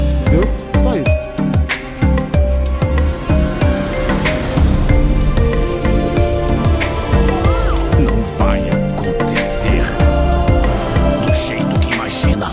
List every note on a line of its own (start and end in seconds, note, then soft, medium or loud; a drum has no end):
0.00 0.20 C2 loud
0.00 4.85 C3 medium
0.00 0.23 D#3 medium
0.00 0.23 G3 medium
0.00 0.23 C4 medium
0.00 4.85 C4 medium
0.00 0.23 D4 loud
0.00 2.32 G4 medium
0.00 9.96 C5 medium
0.10 closed hi-hat medium
0.10 shaker medium
0.26 0.54 G#1 medium
0.26 0.46 D#3 medium
0.26 0.46 G3 medium
0.26 0.46 C4 medium
0.26 0.46 D4 medium
0.26 0.48 C5 medium
0.26 kick medium
0.26 shaker medium
0.42 cross-stick loud
0.42 shaker medium
0.58 shaker medium
0.58 shaker soft
0.74 0.88 A#1 loud
0.74 0.94 D#3 medium
0.74 0.94 G3 medium
0.74 0.94 C4 medium
0.74 0.94 D4 medium
0.74 0.95 D5 medium
0.74 cross-stick loud
0.74 closed hi-hat medium
0.74 shaker soft
0.74 shaker medium
0.90 shaker medium
1.06 1.51 D#5 loud
1.06 kick medium
1.06 shaker medium
1.22 shaker medium
1.38 1.58 D#3 medium
1.38 1.58 G3 medium
1.38 1.58 C4 medium
1.38 1.58 D4 medium
1.38 closed hi-hat medium
1.38 shaker medium
1.54 kick medium
1.54 shaker medium
1.70 clap medium
1.70 shaker medium
1.86 shaker medium
2.02 2.16 C2 medium
2.02 2.21 D#3 medium
2.02 2.22 G3 medium
2.02 2.22 C4 medium
2.02 2.22 D4 medium
2.02 2.12 C5 medium
2.02 closed hi-hat medium
2.02 shaker medium
2.18 cross-stick loud
2.18 shaker medium
2.34 2.75 C2 loud
2.34 4.87 F4 medium
2.34 2.44 D5 medium
2.34 kick loud
2.34 shaker medium
2.50 shaker medium
2.50 shaker soft
2.66 closed hi-hat medium
2.66 shaker medium
2.82 3.09 D2 medium
2.82 3.01 D#3 medium
2.82 3.01 G3 medium
2.82 3.01 C4 medium
2.82 3.02 D4 medium
2.82 2.92 C5 medium
2.82 kick medium
2.82 shaker medium
2.98 cross-stick loud
2.98 shaker medium
3.14 shaker medium
3.29 3.43 C2 medium
3.29 3.49 D#3 medium
3.29 3.49 G3 medium
3.29 3.49 C4 medium
3.29 3.49 D4 medium
3.29 3.40 D#5 medium
3.29 closed hi-hat medium
3.29 high timbale medium
3.29 shaker medium
3.45 shaker medium
3.61 3.81 D#3 loud
3.61 3.81 G3 medium
3.61 3.81 C4 medium
3.61 3.81 D4 loud
3.61 3.72 D5 medium
3.61 kick loud
3.61 shaker medium
3.77 shaker medium
3.93 4.04 C5 medium
3.93 closed hi-hat medium
3.93 shaker medium
4.09 4.29 D#3 medium
4.09 4.29 G3 medium
4.09 4.29 C4 medium
4.09 4.29 D4 medium
4.09 cross-stick loud
4.09 high timbale medium
4.09 shaker medium
4.25 4.70 D#5 medium
4.25 cross-stick medium
4.25 clap medium
4.25 shaker medium
4.41 shaker medium
4.57 4.71 C2 loud
4.57 4.77 D#3 medium
4.57 4.77 G3 medium
4.57 4.77 C4 medium
4.57 4.77 D4 medium
4.57 kick loud
4.57 closed hi-hat medium
4.57 shaker medium
4.73 shaker medium
4.89 5.30 G1 loud
4.89 5.33 D3 medium
4.89 9.96 D3 medium
4.89 5.33 G3 medium
4.89 5.33 A#3 medium
4.89 9.96 A#3 medium
4.89 5.33 D4 loud
4.89 12.33 G4 medium
4.89 5.00 C5 medium
4.89 kick loud
4.89 shaker medium
5.05 shaker medium
5.05 shaker soft
5.21 closed hi-hat medium
5.21 shaker medium
5.37 5.64 F1 medium
5.37 5.56 D3 medium
5.37 5.57 G3 medium
5.37 5.57 A#3 medium
5.37 5.57 D4 medium
5.37 5.58 A#4 medium
5.37 kick loud
5.37 shaker medium
5.53 cross-stick loud
5.53 shaker medium
5.69 shaker soft
5.69 shaker medium
5.85 5.99 G1 medium
5.85 6.04 D3 medium
5.85 6.04 G3 medium
5.85 6.05 A#3 medium
5.85 6.05 D4 medium
5.85 6.06 C5 medium
5.85 cross-stick loud
5.85 closed hi-hat medium
5.85 shaker medium
6.01 shaker medium
6.17 6.62 D5 loud
6.17 kick medium
6.17 shaker medium
6.32 shaker medium
6.49 6.68 D3 medium
6.49 6.68 G3 medium
6.49 6.68 A#3 medium
6.49 6.68 D4 medium
6.49 closed hi-hat medium
6.49 shaker medium
6.65 kick loud
6.65 shaker medium
6.80 clap medium
6.80 shaker medium
6.97 shaker medium
7.13 7.26 G#1 loud
7.13 7.32 D3 medium
7.13 7.32 G3 medium
7.13 7.32 A#3 medium
7.13 7.32 D4 medium
7.13 7.23 A#4 medium
7.13 closed hi-hat medium
7.13 shaker medium
7.28 cross-stick loud
7.28 shaker medium
7.44 7.86 G1 loud
7.44 7.55 C5 medium
7.44 kick loud
7.44 shaker medium
7.60 shaker soft
7.76 closed hi-hat medium
7.76 shaker medium
7.92 8.20 G#1 medium
7.92 8.12 D3 medium
7.92 8.12 G3 medium
7.92 8.12 A#3 medium
7.92 8.12 D4 medium
7.92 8.03 A#4 medium
7.92 kick medium
7.92 shaker medium
8.08 cross-stick loud
8.08 shaker medium
8.24 shaker soft
8.24 shaker medium
8.40 8.54 G1 medium
8.40 8.60 D3 medium
8.40 8.60 G3 medium
8.40 8.60 A#3 medium
8.40 8.60 D4 medium
8.40 8.51 D5 medium
8.40 closed hi-hat medium
8.40 high timbale medium
8.40 shaker medium
8.56 shaker medium
8.72 8.91 D3 medium
8.72 8.92 G3 medium
8.72 8.92 A#3 medium
8.72 8.92 D4 loud
8.72 8.83 C5 medium
8.72 shaker medium
8.88 shaker medium
9.04 9.15 A#4 medium
9.04 closed hi-hat medium
9.04 shaker medium
9.20 9.39 D3 medium
9.20 9.40 G3 medium
9.20 9.40 A#3 medium
9.20 9.40 D4 medium
9.20 cross-stick loud
9.20 high timbale medium
9.20 shaker medium
9.36 9.81 D5 medium
9.36 cross-stick medium
9.36 clap medium
9.36 shaker medium
9.52 shaker medium
9.68 9.82 G1 loud
9.68 9.87 D3 medium
9.68 9.88 G3 medium
9.68 9.88 A#3 medium
9.68 9.88 D4 medium
9.68 cross-stick medium
9.68 closed hi-hat medium
9.68 shaker medium
9.84 shaker medium
9.99 10.41 C2 loud
9.99 12.33 C3 medium
9.99 10.44 D#3 loud
9.99 10.44 G3 medium
9.99 12.33 C4 medium
9.99 10.44 C4 medium
9.99 10.44 D4 loud
9.99 12.33 C5 medium
9.99 10.10 D5 medium
9.99 kick loud
9.99 shaker medium
10.16 shaker soft
10.16 shaker medium
10.32 closed hi-hat medium
10.32 shaker medium
10.47 10.75 G#1 medium
10.47 10.67 D#3 medium
10.47 10.67 G3 medium
10.47 10.67 C4 medium
10.47 10.67 D4 medium
10.47 10.69 C5 medium
10.47 kick medium
10.47 shaker medium
10.64 cross-stick loud
10.64 shaker medium
10.79 shaker medium
10.95 11.09 A#1 loud
10.95 11.15 D#3 medium
10.95 11.15 G3 medium
10.95 11.15 C4 medium
10.95 11.15 D4 medium
10.95 11.17 D5 medium
10.95 cross-stick loud
10.95 closed hi-hat medium
10.95 shaker medium
11.12 shaker medium
11.28 11.73 D#5 loud
11.28 kick loud
11.28 shaker medium
11.43 shaker medium
11.59 11.79 D#3 medium
11.59 11.79 G3 medium
11.59 11.79 C4 medium
11.59 11.79 D4 medium
11.59 closed hi-hat medium
11.59 shaker medium
11.75 kick medium
11.75 shaker medium
11.91 clap medium
11.91 shaker medium
12.08 shaker medium
12.23 12.33 C2 loud
12.23 12.33 D#3 medium
12.23 12.33 G3 medium
12.23 12.33 C4 medium
12.23 12.33 D4 medium
12.23 12.33 C5 medium
12.23 closed hi-hat medium
12.23 shaker medium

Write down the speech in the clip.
Entendeu? Só isso. Não vai acontecer do jeito que imagina.